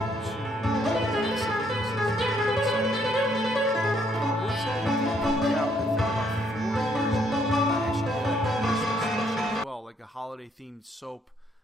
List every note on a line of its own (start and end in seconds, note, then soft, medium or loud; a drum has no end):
0.00 1.67 A2 medium
0.00 0.60 A3 medium
0.00 0.42 E4 medium
0.06 2.18 E3 medium
0.25 0.44 A4 soft
0.25 tabla tin medium
0.25 tabla ge medium
0.45 0.63 A4 soft
0.45 tabla na medium
0.60 1.13 A3 medium
0.60 0.74 C#4 medium
0.64 tabla na medium
0.64 tabla ge medium
0.74 0.84 B3 medium
0.84 0.94 E4 medium
0.84 tabla te medium
0.95 1.04 B4 medium
1.02 1.09 A4 medium
1.02 tabla tin medium
1.02 tabla ge medium
1.10 2.71 A3 medium
1.10 1.22 G#4 medium
1.10 1.13 A4 medium
1.22 1.31 A4 medium
1.31 1.41 B4 medium
1.40 1.49 A4 medium
1.40 tabla na medium
1.40 tabla ge medium
1.50 1.59 G#4 medium
1.60 1.70 A4 medium
1.67 3.76 A2 medium
1.67 1.90 B4 medium
1.80 tabla tin medium
1.80 tabla ge medium
1.90 1.97 A4 medium
1.97 2.07 G#4 medium
1.97 tabla na medium
2.08 2.18 A4 medium
2.08 tabla ke medium
2.18 4.29 E3 medium
2.18 2.28 B4 medium
2.18 tabla na medium
2.18 tabla ge medium
2.28 2.38 A4 medium
2.38 2.48 G#4 medium
2.48 2.56 B4 medium
2.56 2.66 C#5 medium
2.56 tabla tin medium
2.56 tabla ge medium
2.66 2.73 B4 medium
2.71 3.25 A3 medium
2.71 2.84 C#5 medium
2.84 2.92 B4 medium
2.93 3.03 A4 loud
2.93 tabla na medium
3.04 3.13 B4 medium
3.14 3.24 C#5 medium
3.14 tabla na medium
3.24 4.81 A3 medium
3.24 3.34 B4 medium
3.33 3.44 A4 medium
3.33 tabla na medium
3.44 3.53 B4 medium
3.55 3.64 C#5 medium
3.65 3.73 A4 medium
3.72 3.83 E4 medium
3.72 tabla tin medium
3.76 5.84 A2 medium
3.83 3.92 G#4 medium
3.94 4.12 A4 medium
4.09 tabla na medium
4.14 4.16 E4 medium
4.14 4.20 E4 soft
4.22 4.29 C#4 medium
4.29 5.98 E3 medium
4.29 tabla na medium
4.48 4.68 A3 medium
4.48 4.66 A4 soft
4.48 tabla na medium
4.48 tabla ge medium
4.66 4.84 B3 medium
4.81 5.33 A3 medium
4.85 5.05 C#4 medium
4.85 5.04 A4 soft
4.85 tabla na medium
4.85 tabla ge medium
5.04 5.23 E4 medium
5.04 tabla te medium
5.14 tabla ge medium
5.23 5.41 C#4 medium
5.23 5.40 A4 soft
5.23 tabla na medium
5.23 tabla ge medium
5.33 6.52 A3 medium
5.42 6.01 E4 loud
5.42 5.60 A4 soft
5.42 tabla ge medium
5.61 tabla te medium
5.70 tabla te medium
5.79 tabla ke medium
5.85 7.54 A2 medium
5.89 tabla te medium
5.98 8.08 E3 medium
5.98 6.52 A3 medium
5.98 tabla na medium
5.98 tabla ge medium
6.36 6.54 A4 soft
6.36 tabla tin medium
6.36 tabla ge medium
6.52 7.03 A3 medium
6.52 tabla na medium
6.56 6.73 A4 soft
6.74 6.95 B3 medium
6.74 tabla na medium
6.74 tabla ge medium
6.95 7.13 C#4 medium
7.03 8.56 A3 medium
7.12 7.32 B3 medium
7.12 tabla tin medium
7.12 tabla ge medium
7.31 7.50 C#4 medium
7.31 tabla na medium
7.49 7.69 C#4 medium
7.49 tabla na medium
7.49 tabla ge medium
7.54 9.61 A2 medium
7.69 8.06 E4 medium
7.87 8.05 A4 soft
7.87 tabla tin medium
7.87 tabla ge medium
8.06 9.64 E3 medium
8.06 8.24 B3 medium
8.06 tabla na medium
8.25 8.44 C#4 medium
8.25 tabla na medium
8.25 tabla ge medium
8.42 8.63 B3 medium
8.42 tabla ge medium
8.56 9.09 A3 medium
8.62 8.80 A3 medium
8.62 tabla tin medium
8.62 tabla ge medium
8.81 9.01 A3 medium
8.81 tabla na medium
8.99 9.17 G#3 medium
8.99 tabla na medium
9.09 9.64 A3 medium
9.18 9.36 A3 medium
9.37 9.55 G#3 medium
9.37 tabla na medium
9.55 9.64 A3 medium